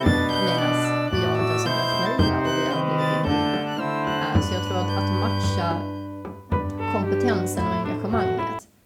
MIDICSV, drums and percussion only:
0, 0, Header, 1, 2, 480
1, 0, Start_track
1, 0, Key_signature, 1, "major"
1, 0, Tempo, 537153
1, 51, Time_signature, 4, 2, 24, 8
1, 7675, End_track
2, 0, Start_track
2, 0, Title_t, "Frame drum"
2, 54, Note_on_c, 9, 64, 88
2, 143, Note_off_c, 9, 64, 0
2, 1006, Note_on_c, 9, 64, 52
2, 1096, Note_off_c, 9, 64, 0
2, 1245, Note_on_c, 9, 64, 54
2, 1334, Note_off_c, 9, 64, 0
2, 1716, Note_on_c, 9, 64, 46
2, 1806, Note_off_c, 9, 64, 0
2, 1956, Note_on_c, 9, 64, 81
2, 2046, Note_off_c, 9, 64, 0
2, 2918, Note_on_c, 9, 64, 55
2, 3007, Note_off_c, 9, 64, 0
2, 3161, Note_on_c, 9, 64, 55
2, 3250, Note_off_c, 9, 64, 0
2, 3639, Note_on_c, 9, 64, 54
2, 3728, Note_off_c, 9, 64, 0
2, 3886, Note_on_c, 9, 64, 90
2, 3975, Note_off_c, 9, 64, 0
2, 4857, Note_on_c, 9, 64, 55
2, 4947, Note_off_c, 9, 64, 0
2, 5101, Note_on_c, 9, 64, 54
2, 5191, Note_off_c, 9, 64, 0
2, 5584, Note_on_c, 9, 64, 50
2, 5674, Note_off_c, 9, 64, 0
2, 5824, Note_on_c, 9, 64, 75
2, 5913, Note_off_c, 9, 64, 0
2, 6783, Note_on_c, 9, 64, 45
2, 6872, Note_off_c, 9, 64, 0
2, 7021, Note_on_c, 9, 64, 46
2, 7111, Note_off_c, 9, 64, 0
2, 7263, Note_on_c, 9, 64, 48
2, 7352, Note_off_c, 9, 64, 0
2, 7500, Note_on_c, 9, 64, 45
2, 7589, Note_off_c, 9, 64, 0
2, 7675, End_track
0, 0, End_of_file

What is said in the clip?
Mm. Medan jag inte ens har behövt mejla och vi har blivit inbjudna. Eh, Så jag tror att, att matcha kompetensen och engagemanget